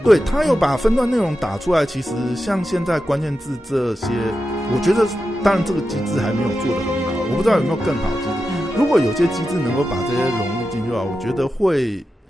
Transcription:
<<
  \new Staff \with { instrumentName = "Violin section" } { \time 4/4 \key des \major \tempo 4 = 63 des''2. r4 | aes'4. des''16 bes'16 c''2 | des''4 ees''8 des''16 ees''16 f''4. r8 | }
  \new Staff \with { instrumentName = "Felt piano" } { \time 4/4 \key des \major des,2 <bes ees' ges'>2 | des,16 f'16 aes'16 f'16 aes'16 f'16 aes16 f'16 aes,16 f'16 aes'16 f'16 aes'16 f'16 aes16 f'16 | des,16 f'16 ges'16 f'16 bes'16 f'16 ges16 f'16 des16 f'16 ges16 f'16 bes'16 f'16 ges16 f'16 | }
  \new Staff \with { instrumentName = "Cello" } { \time 4/4 \key des \major ges'4 ges'4. c''8 bes'4 | aes4. des'16 bes16 c'2 | des'4 ees'8 des'16 ees'16 f'4. r8 | }
>>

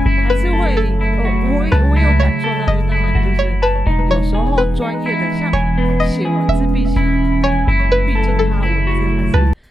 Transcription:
<<
  \new Staff \with { instrumentName = "Synth pluck" } { \time 4/4 \key fis \dorian \tempo 4 = 126 r8 b'4 a'2 b'8 | r8 cis''4 dis''4. cis''8 b'8 | r8 cis''4 b'2 cis''8 | r8 dis''4 e''2 cis''8 |
r8 b'4 a'2 b'8 | }
  \new Staff \with { instrumentName = "Clean electric guitar" } { \time 4/4 \key fis \dorian e'4 a'4 e'8 fis'4 a''8 | e'4 a'4 e'8 fis'4 a''8 | dis'4 gis'4 dis'8 e'4 gis''8 | b4 gis'4. e'4 gis''8 |
e'4 a'4 e'8 fis'4 a''8 | }
  \new Staff \with { instrumentName = "Ambient pad" } { \clef bass \time 4/4 \key fis \dorian << { a1~ | a1 | b1 | cis'1 |
<a e'>1 | } \\ { <cis fis>1~ | <cis fis>1 | <e gis>1~ | <e gis>1 |
<cis fis>1 | } >> }
  \new Staff \with { instrumentName = "808-style bass" } { \clef bass \time 4/4 \key fis \dorian fis,,2.~ fis,,8 cis,8~ | cis,8. r8. fis,,4 fis,,4. | e,,2 r4. e,,8~ | e,,8. r8. e,,4 e,,4. |
fis,,2.~ fis,,8 cis,8 | }
>>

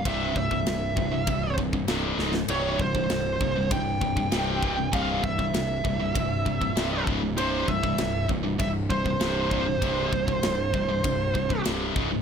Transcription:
<<
  \new Staff \with { instrumentName = "Lead electric guitar" } { \time 4/4 \key c \major \tempo 4 = 98 e''8 e''2 r4. | des''8 c''4. g''2 | f''8 e''2. r8 | c''8 e''4 r8 e''8 c''4.~ |
c''2. r4 | }
  \new Staff \with { instrumentName = "Distorted electric guitar" } { \clef bass \time 4/4 \key c \major <c, g, c>8 <c, g,>16 <c, g,>16 <c, g,>8 <c, g,>16 <c, g,>16 <c, g,>8 <c, g,>16 <c, g,>16 <c, g, c>8 <des, aes, des>16 <des, aes,>16 | <c, g, c>8 <c, g,>16 <c, g,>16 <c, g,>8 <c, g,>16 <c, g,>16 <c, g,>8 <c, g,>16 <c, g,>16 <c, g, c>8 <c, g, c>16 <c, g,>16 | <c, g, c>8 <c, g,>16 <c, g,>16 <c, g,>8 <c, g,>16 <c, g,>16 <c, g,>8 <c, g,>16 <c, g,>16 <c, g, c>8 <des, aes, des>16 <des, aes,>16 | <c, g, c>8 <c, g,>16 <c, g,>16 <c, g,>8 <c, g,>16 <c, g,>16 <c, g,>8 <c, g,>16 <c, g,>16 <c, g, c>8 <c, g, c>16 <c, g,>16 |
<c, g, c>8 <c, g,>16 <c, g,>16 <c, g,>8 <c, g,>16 <c, g,>16 <c, g,>8 <c, g,>16 <c, g,>16 <c, g, c>8 <des, aes, des>16 <des, aes,>16 | }
  \new Staff \with { instrumentName = "Distorted electric guitar" } { \clef bass \time 4/4 \key c \major <c, g, c>8 <c, g,>16 <c, g,>16 <c, g,>8 <c, g,>16 <c, g,>16 <c, g,>8 <c, g,>16 <c, g,>16 <c, g, c>8 <des, aes, des>16 <des, aes,>16 | <c, g, c>8 <c, g,>16 <c, g,>16 <c, g,>8 <c, g,>16 <c, g,>16 <c, g,>8 <c, g,>16 <c, g,>16 <c, g, c>8 <c, g, c>16 <c, g,>16 | <c, g, c>8 <c, g,>16 <c, g,>16 <c, g,>8 <c, g,>16 <c, g,>16 <c, g,>8 <c, g,>16 <c, g,>16 <c, g, c>8 <des, aes, des>16 <des, aes,>16 | <c, g, c>8 <c, g,>16 <c, g,>16 <c, g,>8 <c, g,>16 <c, g,>16 <c, g,>8 <c, g,>16 <c, g,>16 <c, g, c>8 <c, g, c>16 <c, g,>16 |
<c, g, c>8 <c, g,>16 <c, g,>16 <c, g,>8 <c, g,>16 <c, g,>16 <c, g,>8 <c, g,>16 <c, g,>16 <c, g, c>8 <des, aes, des>16 <des, aes,>16 | }
  \new Staff \with { instrumentName = "Fingered electric bass" } { \clef bass \time 4/4 \key c \major c,,8 c,,8 c,,8 c,,8 c,,4 c,,8 des,,8 | c,,8 c,,8 c,,8 c,,8 c,,4 c,,4 | c,,8 c,,8 c,,8 c,,8 c,,4 c,,8 des,,8 | c,,8 c,,8 c,,8 c,,8 c,,4 c,,4 |
c,,8 c,,8 c,,8 c,,8 c,,4 c,,8 des,,8 | }
  \new DrumStaff \with { instrumentName = "Drums" } \drummode { \time 4/4 <bd rb>8 bd16 bd16 <rb sn>8 bd8 <bd rb>8 bd16 bd16 <rb sn>8 sn16 sn16 | rb8 bd16 bd16 <rb sn>8 bd8 <bd rb>8 bd16 bd16 <rb sn>8 bd8 | <bd rb>8 bd16 bd16 <rb sn>8 bd8 <bd rb>8 bd16 bd16 <rb sn>8 bd8 | rb8 bd16 bd16 <rb sn>8 bd8 <bd rb>8 bd16 bd16 <rb sn>8 bd8 |
<bd rb>8 bd16 bd16 <rb sn>8 bd8 <bd rb>8 bd16 bd16 <rb sn>8 bd8 | }
>>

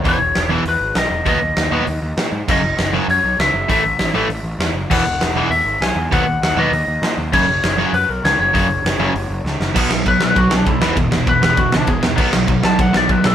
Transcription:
<<
  \new Staff \with { instrumentName = "Lead electric guitar" } { \time 4/4 \key fis \mixolydian \tempo 4 = 198 cis''4. r8 b'4 dis''4 | dis''2.~ dis''8 r8 | dis''4. r8 cis''4 e''4 | e''2.~ e''8 r8 |
fis''2 e''4 gis''4 | fis''4 fis''8 dis''2 r8 | cis''2 b'8 ais'8 cis''8 cis''8~ | cis''2. r4 |
\key e \major r4 b'8 b'8 fis'8 d'8 e'8 r8 | r4 b'8 b'8 fis'8 d'8 gis'8 r8 | r4. a''8 fis''8 d''8 b'8 a'8 | }
  \new Staff \with { instrumentName = "Overdriven electric guitar" } { \clef bass \time 4/4 \key fis \mixolydian <e, b, e>8 r4 <e, b, e>8 r2 | <b, fis b>8 r4 <b, fis b>8 r2 | <fis, cis fis>8 r4 <fis, cis fis>8 r2 | <a, e a>8 r4 <a, e a>8 r2 |
<e, b, e>8 r4 <e, b, e>8 r2 | <b, fis b>8 r4 <b, fis b>8 r2 | <fis, cis fis>8 r4 <fis, cis fis>8 r2 | <fis, cis fis>8 r4 <fis, cis fis>8 r2 |
\key e \major <b, fis b>8 <b, fis>8 <b, fis>8 <b, fis>8 <b, fis>8 <b, fis>8 <b, fis>8 <e, b, e>8 | <e, b,>8 <e, b,>8 <e, b,>8 <e, b,>8 <e, b,>8 <e, b,>8 <e, b,>8 <e, b,>8 | <b, fis b>8 <b, fis>8 <b, fis>8 <b, fis>8 <b, fis>8 <b, fis>8 <b, fis>8 <b, fis>8 | }
  \new Staff \with { instrumentName = "Overdriven electric guitar" } { \clef bass \time 4/4 \key fis \mixolydian <e, b, e>8 r4 <e, b, e>8 r2 | <b, fis b>8 r4 <b, fis b>8 r2 | <fis, cis fis>8 r4 <fis, cis fis>8 r2 | <a, e a>8 r4 <a, e a>8 r2 |
<e, b, e>8 r4 <e, b, e>8 r2 | <b, fis b>8 r4 <b, fis b>8 r2 | <fis, cis fis>8 r4 <fis, cis fis>8 r2 | <fis, cis fis>8 r4 <fis, cis fis>8 r2 |
\key e \major <b, fis b>8 <b, fis>8 <b, fis>8 <b, fis>8 <b, fis>8 <b, fis>8 <b, fis>8 <e, b, e>8 | <e, b,>8 <e, b,>8 <e, b,>8 <e, b,>8 <e, b,>8 <e, b,>8 <e, b,>8 <e, b,>8 | <b, fis b>8 <b, fis>8 <b, fis>8 <b, fis>8 <b, fis>8 <b, fis>8 <b, fis>8 <b, fis>8 | }
  \new Staff \with { instrumentName = "Picked electric bass" } { \clef bass \time 4/4 \key fis \mixolydian e,,8 e,,8 e,,4 e,8 gis,,8 b,,8 e,,8 | dis,8 dis,8 dis,8 dis,8 dis,8 dis,8 ais,8 gis,8 | fis,,8 fis,,8 fis,,4 fis,8 b,,8 cis,8 fis,,8 | a,,8 a,,8 a,,8 a,,8 a,,8 a,,8 e,8 fis,,8 |
e,,8 e,,8 e,,4 e,8 gis,,8 b,,8 e,8 | dis,8 dis,8 dis,8 dis,8 dis,8 dis,8 ais,8 dis,8 | fis,,8 fis,,8 fis,,4 fis,8 b,,8 cis,8 fis,,8 | fis,,8 fis,,8 fis,,8 fis,,8 fis,,8 fis,,8 cis,8 fis,,8 |
\key e \major b,,8 b,,8 b,,8 b,,8 b,,8 b,,8 b,,8 e,,8 | e,,8 e,,8 e,,8 e,,8 e,,8 cis,8 e,,8 e,,8 | b,,8 b,,8 b,,8 b,,8 b,,8 b,,8 b,,8 b,,8 | }
  \new DrumStaff \with { instrumentName = "Drums" } \drummode { \time 4/4 <hho bd>4 <hho sn>4 hho4 <hho sn>4 | <hho bd>4 <hho sn>4 hho4 <hho sn>4 | <cymc bd>4 <hho sn>4 hho4 <hho sn>4 | <hho bd>4 <hho sn>4 hho4 <hho sn>4 |
<cymc bd>4 <hho sn>4 hho4 <hho sn>4 | <hho bd>4 <hho sn>4 hho4 <hho sn>4 | <cymc bd>4 <hho sn>4 hho4 <hho sn>4 | <hho bd>4 <hho sn>4 hho4 sn8 sn8 |
<cymc bd>8 sn8 <bd cymr>8 sn8 <bd cymr>8 sn8 <bd cymr>8 sn8 | <bd cymr>8 sn8 <bd cymr>8 sn8 <bd cymr>8 sn8 <bd cymr>8 sn8 | <cymc bd>8 sn8 <bd cymr>8 sn8 <bd cymr>8 sn8 <bd cymr>8 sn8 | }
>>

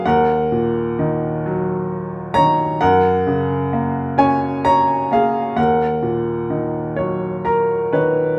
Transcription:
<<
  \new Staff \with { instrumentName = "Upright piano" } { \time 6/8 \key dis \minor \tempo 4. = 43 << { fis''2~ fis''8 ais''8 | fis''4. gis''8 ais''8 eis''8 | fis''4. cis''8 <ais' ais''>8 <b' cis''>8 | } \\ { ais'2~ ais'8 cis''8 | ais'4. cis''8 cis''8 gis'8 | ais'2~ ais'8 r8 | } >> }
  \new Staff \with { instrumentName = "Upright piano" } { \clef bass \time 6/8 \key dis \minor dis,8 ais,8 dis8 fis4 dis8 | fis,8 cis8 ais8 cis'4 ais8 | dis,8 ais,8 dis8 fis4 dis8 | }
>>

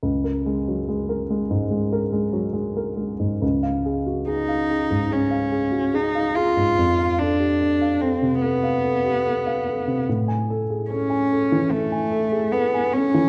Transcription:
<<
  \new Staff \with { instrumentName = "Grand piano" } { \time 4/4 \key f \phrygian \tempo 4 = 73 des,16 bes'16 aes16 ges16 aes16 bes'16 aes16 aes,16 aes16 bes'16 aes16 ges16 aes16 bes'16 aes16 aes,16 | des,16 f''16 aes'16 ges'16 aes'16 f''16 aes'16 aes,16 aes'16 f''16 aes'16 ges'16 aes'16 f''16 aes'16 aes,16 | f,16 f''16 a'16 g'16 a'16 f''16 a'16 c16 a'16 f''16 a'16 g'16 a'16 f''16 a'16 c16 | a,16 gis''16 a'16 gis'16 a'16 gis''16 a'16 e16 a'16 gis''16 a'16 gis'16 a'16 gis''16 a'16 e16 | }
  \new Staff \with { instrumentName = "Cello" } { \time 4/4 \key f \phrygian r1 | r4 ees'4 des'4 ees'8 f'8~ | f'8 d'4 c'8 ces'2 | r4 cis'4 a4 ces'8 cis'8 | }
>>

